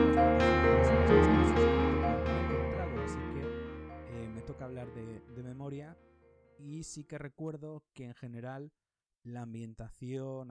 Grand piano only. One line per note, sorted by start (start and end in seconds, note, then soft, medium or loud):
0.00 0.24 C4 medium
0.17 0.48 A#3 medium
0.40 0.71 C4 loud
0.63 0.94 C3 loud
0.87 1.17 A#3 medium
1.10 1.40 F3 loud
1.33 1.55 A#3 medium
1.56 1.87 A#3 loud
1.79 2.10 C4 medium
2.03 2.34 A#3 medium
2.26 2.57 C4 loud
2.50 2.80 C3 medium
2.73 3.03 A#3 medium
2.96 3.27 F3 loud
3.19 3.41 A#3 medium
3.43 3.73 A#3 loud
3.66 3.96 C4 medium
3.89 4.20 A#3 medium
4.12 4.43 C4 loud
4.36 4.66 C3 medium
4.59 4.89 A#3 medium
4.82 5.13 F3 loud
5.05 5.27 A#3 medium
5.28 5.59 A#3 medium
5.51 5.82 C4 medium
5.75 6.05 A#3 medium
5.98 6.29 C4 medium
6.21 6.52 C3 medium
6.45 6.75 A#3 medium
6.68 6.99 F3 medium
6.92 7.22 A#3 medium